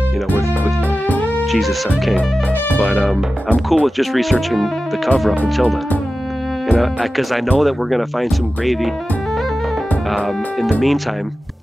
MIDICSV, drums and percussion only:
0, 0, Header, 1, 3, 480
1, 0, Start_track
1, 0, Tempo, 534283
1, 268, Time_signature, 6, 3, 24, 8
1, 10334, End_track
2, 0, Start_track
2, 0, Title_t, "Riq"
2, 265, Note_on_c, 9, 54, 55
2, 355, Note_off_c, 9, 54, 0
2, 511, Note_on_c, 9, 54, 45
2, 601, Note_off_c, 9, 54, 0
2, 752, Note_on_c, 9, 54, 40
2, 842, Note_off_c, 9, 54, 0
2, 994, Note_on_c, 9, 54, 72
2, 1084, Note_off_c, 9, 54, 0
2, 1711, Note_on_c, 9, 54, 71
2, 1800, Note_off_c, 9, 54, 0
2, 1956, Note_on_c, 9, 54, 45
2, 2046, Note_off_c, 9, 54, 0
2, 2198, Note_on_c, 9, 54, 43
2, 2288, Note_off_c, 9, 54, 0
2, 2431, Note_on_c, 9, 54, 68
2, 2521, Note_off_c, 9, 54, 0
2, 3034, Note_on_c, 9, 54, 17
2, 3124, Note_off_c, 9, 54, 0
2, 3159, Note_on_c, 9, 54, 61
2, 3249, Note_off_c, 9, 54, 0
2, 3399, Note_on_c, 9, 54, 43
2, 3489, Note_off_c, 9, 54, 0
2, 3636, Note_on_c, 9, 54, 42
2, 3726, Note_off_c, 9, 54, 0
2, 3878, Note_on_c, 9, 54, 66
2, 3968, Note_off_c, 9, 54, 0
2, 4593, Note_on_c, 9, 54, 62
2, 4683, Note_off_c, 9, 54, 0
2, 4831, Note_on_c, 9, 54, 43
2, 4921, Note_off_c, 9, 54, 0
2, 5069, Note_on_c, 9, 54, 39
2, 5158, Note_off_c, 9, 54, 0
2, 5303, Note_on_c, 9, 54, 69
2, 5393, Note_off_c, 9, 54, 0
2, 6028, Note_on_c, 9, 54, 62
2, 6117, Note_off_c, 9, 54, 0
2, 6267, Note_on_c, 9, 54, 43
2, 6357, Note_off_c, 9, 54, 0
2, 6503, Note_on_c, 9, 54, 43
2, 6593, Note_off_c, 9, 54, 0
2, 6743, Note_on_c, 9, 54, 68
2, 6833, Note_off_c, 9, 54, 0
2, 7459, Note_on_c, 9, 54, 65
2, 7549, Note_off_c, 9, 54, 0
2, 7691, Note_on_c, 9, 54, 44
2, 7781, Note_off_c, 9, 54, 0
2, 8172, Note_on_c, 9, 54, 69
2, 8262, Note_off_c, 9, 54, 0
2, 8900, Note_on_c, 9, 54, 59
2, 8990, Note_off_c, 9, 54, 0
2, 9146, Note_on_c, 9, 54, 39
2, 9236, Note_off_c, 9, 54, 0
2, 9387, Note_on_c, 9, 54, 46
2, 9477, Note_off_c, 9, 54, 0
2, 9626, Note_on_c, 9, 54, 60
2, 9716, Note_off_c, 9, 54, 0
2, 10334, End_track
3, 0, Start_track
3, 0, Title_t, "Tombak"
3, 144, Note_on_c, 9, 62, 26
3, 234, Note_off_c, 9, 62, 0
3, 259, Note_on_c, 9, 64, 79
3, 348, Note_off_c, 9, 64, 0
3, 503, Note_on_c, 9, 63, 68
3, 593, Note_off_c, 9, 63, 0
3, 746, Note_on_c, 9, 63, 62
3, 836, Note_off_c, 9, 63, 0
3, 978, Note_on_c, 9, 64, 96
3, 1068, Note_off_c, 9, 64, 0
3, 1592, Note_on_c, 9, 62, 25
3, 1682, Note_off_c, 9, 62, 0
3, 1704, Note_on_c, 9, 64, 87
3, 1794, Note_off_c, 9, 64, 0
3, 1945, Note_on_c, 9, 63, 72
3, 2035, Note_off_c, 9, 63, 0
3, 2185, Note_on_c, 9, 63, 72
3, 2275, Note_off_c, 9, 63, 0
3, 2427, Note_on_c, 9, 64, 89
3, 2516, Note_off_c, 9, 64, 0
3, 2673, Note_on_c, 9, 63, 58
3, 2763, Note_off_c, 9, 63, 0
3, 2792, Note_on_c, 9, 62, 55
3, 2882, Note_off_c, 9, 62, 0
3, 2905, Note_on_c, 9, 63, 77
3, 2995, Note_off_c, 9, 63, 0
3, 3024, Note_on_c, 9, 62, 86
3, 3114, Note_off_c, 9, 62, 0
3, 3147, Note_on_c, 9, 64, 102
3, 3237, Note_off_c, 9, 64, 0
3, 3390, Note_on_c, 9, 63, 70
3, 3480, Note_off_c, 9, 63, 0
3, 3870, Note_on_c, 9, 64, 99
3, 3959, Note_off_c, 9, 64, 0
3, 4585, Note_on_c, 9, 64, 93
3, 4675, Note_off_c, 9, 64, 0
3, 4821, Note_on_c, 9, 63, 78
3, 4911, Note_off_c, 9, 63, 0
3, 5311, Note_on_c, 9, 64, 93
3, 5401, Note_off_c, 9, 64, 0
3, 6021, Note_on_c, 9, 64, 84
3, 6111, Note_off_c, 9, 64, 0
3, 6262, Note_on_c, 9, 63, 72
3, 6352, Note_off_c, 9, 63, 0
3, 6501, Note_on_c, 9, 63, 64
3, 6591, Note_off_c, 9, 63, 0
3, 6744, Note_on_c, 9, 64, 101
3, 6834, Note_off_c, 9, 64, 0
3, 7467, Note_on_c, 9, 64, 78
3, 7557, Note_off_c, 9, 64, 0
3, 7705, Note_on_c, 9, 63, 63
3, 7795, Note_off_c, 9, 63, 0
3, 7947, Note_on_c, 9, 63, 61
3, 8036, Note_off_c, 9, 63, 0
3, 8179, Note_on_c, 9, 64, 86
3, 8268, Note_off_c, 9, 64, 0
3, 8417, Note_on_c, 9, 63, 57
3, 8507, Note_off_c, 9, 63, 0
3, 8544, Note_on_c, 9, 62, 47
3, 8634, Note_off_c, 9, 62, 0
3, 8663, Note_on_c, 9, 63, 68
3, 8752, Note_off_c, 9, 63, 0
3, 8779, Note_on_c, 9, 62, 83
3, 8869, Note_off_c, 9, 62, 0
3, 8902, Note_on_c, 9, 64, 96
3, 8992, Note_off_c, 9, 64, 0
3, 9137, Note_on_c, 9, 63, 72
3, 9227, Note_off_c, 9, 63, 0
3, 9381, Note_on_c, 9, 63, 63
3, 9471, Note_off_c, 9, 63, 0
3, 9616, Note_on_c, 9, 64, 94
3, 9706, Note_off_c, 9, 64, 0
3, 10334, End_track
0, 0, End_of_file